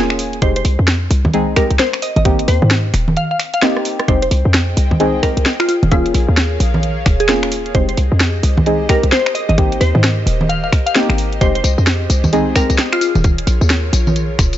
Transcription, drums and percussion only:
0.10 finger snap
0.19 open hi-hat
0.33 closed hi-hat
0.42 kick, closed hi-hat
0.56 closed hi-hat
0.65 open hi-hat
0.88 snare, closed hi-hat
1.11 open hi-hat
1.25 kick, high conga
1.34 closed hi-hat
1.56 finger snap, kick, open hi-hat
1.71 closed hi-hat
1.79 snare, closed hi-hat
1.93 finger snap
2.02 open hi-hat
2.16 closed hi-hat, high conga
2.25 kick, closed hi-hat
2.39 closed hi-hat
2.48 open hi-hat
2.62 high conga
2.71 snare, closed hi-hat
2.94 finger snap, open hi-hat
3.08 high conga
3.17 closed hi-hat
3.40 finger snap, open hi-hat
3.54 closed hi-hat
3.62 cross-stick, snare, closed hi-hat
3.77 cross-stick
3.85 open hi-hat
4.00 cross-stick, closed hi-hat
4.08 kick, closed hi-hat
4.22 closed hi-hat
4.31 open hi-hat
4.54 snare, closed hi-hat
4.77 open hi-hat
4.91 kick, high conga
5.00 closed hi-hat
5.23 finger snap, kick, open hi-hat
5.37 closed hi-hat
5.46 snare, closed hi-hat
5.60 finger snap
5.69 open hi-hat
5.83 closed hi-hat, high conga
5.92 kick, closed hi-hat
6.06 closed hi-hat
6.14 open hi-hat
6.37 snare, closed hi-hat
6.60 open hi-hat
6.74 high conga
6.83 closed hi-hat
7.06 finger snap, kick, open hi-hat
7.20 closed hi-hat
7.29 snare, closed hi-hat
7.43 finger snap
7.52 open hi-hat
7.66 closed hi-hat
7.75 kick, closed hi-hat
7.89 closed hi-hat
7.97 open hi-hat
8.20 snare, closed hi-hat
8.43 open hi-hat
8.57 kick, high conga
8.66 closed hi-hat
8.89 finger snap, kick, open hi-hat
9.03 closed hi-hat
9.12 snare, closed hi-hat
9.26 finger snap
9.35 open hi-hat
9.49 closed hi-hat, high conga
9.58 kick, closed hi-hat
9.72 closed hi-hat
9.81 open hi-hat
9.95 high conga
10.04 snare, closed hi-hat
10.27 open hi-hat
10.41 high conga
10.50 closed hi-hat
10.73 finger snap, kick, open hi-hat
10.87 closed hi-hat
10.96 snare, closed hi-hat
11.10 finger snap
11.18 open hi-hat
11.33 closed hi-hat
11.41 kick, closed hi-hat, tambourine
11.55 closed hi-hat
11.64 open hi-hat, tambourine
11.78 tambourine
11.87 snare, closed hi-hat, tambourine
12.10 open hi-hat, tambourine
12.24 kick, tambourine, high conga
12.33 closed hi-hat, tambourine
12.56 finger snap, kick, open hi-hat, tambourine
12.70 closed hi-hat, tambourine
12.78 snare, closed hi-hat, tambourine
12.93 finger snap
13.01 open hi-hat, tambourine
13.15 closed hi-hat, tambourine, high conga
13.24 kick, closed hi-hat, tambourine
13.38 closed hi-hat
13.47 open hi-hat, tambourine
13.61 tambourine
13.70 snare, closed hi-hat, tambourine
13.93 open hi-hat, tambourine
14.07 tambourine, high conga
14.16 closed hi-hat, tambourine
14.39 finger snap, kick, open hi-hat, tambourine
14.53 closed hi-hat, tambourine

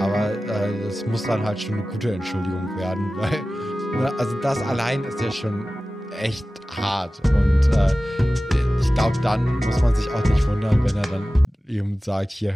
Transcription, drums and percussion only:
7.24 kick, cabasa
7.72 kick, low conga, cabasa
7.88 cabasa
8.36 cabasa
8.51 finger snap, cabasa
8.82 kick
8.99 low conga, cabasa
9.14 cabasa
9.62 cabasa
9.77 kick, cabasa
10.25 kick, low conga, cabasa
10.41 cabasa
10.88 cabasa
11.04 finger snap, cabasa

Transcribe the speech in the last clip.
aber äh, das muss dann halt schon eine gute Entschuldigung werden, weil, ne, also das allein ist ja schon echt hart und äh, ich glaube, dann muss man sich auch nicht wundern, wenn er dann eben sagt, hier